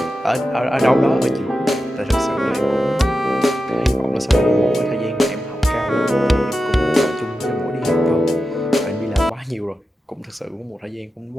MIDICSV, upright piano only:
0, 0, Header, 1, 2, 480
1, 0, Start_track
1, 0, Tempo, 882353
1, 423, Time_signature, 4, 2, 24, 8
1, 5056, End_track
2, 0, Start_track
2, 0, Title_t, "Upright piano"
2, 0, Program_c, 0, 0
2, 0, Control_c, 0, 64, 127
2, 0, Note_on_c, 0, 50, 62
2, 0, Note_on_c, 0, 60, 60
2, 0, Note_on_c, 0, 62, 71
2, 0, Note_on_c, 0, 71, 59
2, 179, Note_off_c, 0, 50, 0
2, 179, Note_on_c, 0, 50, 74
2, 189, Note_on_c, 0, 59, 60
2, 196, Note_off_c, 0, 60, 0
2, 196, Note_on_c, 0, 60, 62
2, 205, Note_off_c, 0, 62, 0
2, 205, Note_on_c, 0, 62, 80
2, 373, Note_off_c, 0, 50, 0
2, 378, Note_off_c, 0, 59, 0
2, 381, Note_off_c, 0, 60, 0
2, 386, Note_off_c, 0, 62, 0
2, 417, Note_on_c, 0, 49, 93
2, 427, Note_on_c, 0, 58, 90
2, 430, Control_c, 0, 64, 0
2, 431, Note_off_c, 0, 71, 0
2, 436, Note_on_c, 0, 60, 89
2, 442, Note_on_c, 0, 64, 113
2, 521, Control_c, 0, 64, 127
2, 703, Note_off_c, 0, 49, 0
2, 708, Note_off_c, 0, 58, 0
2, 712, Note_off_c, 0, 60, 0
2, 716, Note_off_c, 0, 64, 0
2, 790, Note_on_c, 0, 49, 68
2, 798, Note_on_c, 0, 58, 59
2, 807, Note_on_c, 0, 60, 67
2, 816, Note_on_c, 0, 67, 76
2, 1067, Note_off_c, 0, 49, 0
2, 1072, Note_off_c, 0, 58, 0
2, 1076, Note_off_c, 0, 60, 0
2, 1081, Note_off_c, 0, 67, 0
2, 1138, Note_on_c, 0, 49, 61
2, 1147, Note_on_c, 0, 58, 60
2, 1156, Note_on_c, 0, 60, 53
2, 1164, Note_on_c, 0, 67, 76
2, 1524, Note_off_c, 0, 49, 0
2, 1528, Note_off_c, 0, 58, 0
2, 1533, Note_off_c, 0, 60, 0
2, 1536, Note_off_c, 0, 67, 0
2, 1618, Note_on_c, 0, 49, 56
2, 1626, Note_on_c, 0, 58, 53
2, 1635, Note_on_c, 0, 60, 54
2, 1645, Note_on_c, 0, 67, 69
2, 2186, Note_off_c, 0, 49, 0
2, 2190, Note_off_c, 0, 58, 0
2, 2195, Note_off_c, 0, 60, 0
2, 2200, Note_off_c, 0, 67, 0
2, 2338, Note_on_c, 0, 49, 101
2, 2347, Note_on_c, 0, 57, 91
2, 2351, Control_c, 0, 64, 0
2, 2355, Note_on_c, 0, 59, 93
2, 2364, Note_on_c, 0, 63, 120
2, 2459, Control_c, 0, 64, 127
2, 2998, Note_off_c, 0, 49, 0
2, 3003, Note_off_c, 0, 57, 0
2, 3007, Note_off_c, 0, 59, 0
2, 3011, Note_off_c, 0, 63, 0
2, 3189, Note_on_c, 0, 49, 67
2, 3198, Note_on_c, 0, 57, 61
2, 3208, Note_on_c, 0, 59, 61
2, 3217, Note_on_c, 0, 63, 74
2, 3835, Note_off_c, 0, 49, 0
2, 3840, Note_off_c, 0, 57, 0
2, 3845, Note_off_c, 0, 59, 0
2, 3849, Note_off_c, 0, 63, 0
2, 4017, Note_on_c, 0, 49, 70
2, 4027, Note_on_c, 0, 57, 64
2, 4036, Note_on_c, 0, 59, 66
2, 4045, Note_on_c, 0, 66, 81
2, 4212, Note_off_c, 0, 49, 0
2, 4217, Note_off_c, 0, 57, 0
2, 4221, Note_off_c, 0, 59, 0
2, 4225, Note_off_c, 0, 66, 0
2, 4256, Note_on_c, 0, 50, 100
2, 4266, Note_on_c, 0, 57, 88
2, 4269, Control_c, 0, 64, 0
2, 4274, Note_on_c, 0, 59, 85
2, 4284, Note_on_c, 0, 64, 100
2, 4360, Control_c, 0, 64, 127
2, 4542, Note_off_c, 0, 50, 0
2, 4547, Note_off_c, 0, 57, 0
2, 4551, Note_off_c, 0, 59, 0
2, 4556, Note_off_c, 0, 64, 0
2, 4630, Note_on_c, 0, 50, 73
2, 4640, Note_on_c, 0, 57, 61
2, 4647, Note_on_c, 0, 59, 63
2, 4657, Note_on_c, 0, 62, 68
2, 4908, Note_off_c, 0, 50, 0
2, 4913, Note_off_c, 0, 57, 0
2, 4916, Note_off_c, 0, 59, 0
2, 4921, Note_off_c, 0, 62, 0
2, 4974, Note_on_c, 0, 50, 60
2, 4982, Note_on_c, 0, 57, 58
2, 4992, Note_on_c, 0, 59, 57
2, 5000, Note_on_c, 0, 64, 73
2, 5056, Note_off_c, 0, 50, 0
2, 5056, Note_off_c, 0, 57, 0
2, 5056, Note_off_c, 0, 59, 0
2, 5056, Note_off_c, 0, 64, 0
2, 5056, End_track
0, 0, End_of_file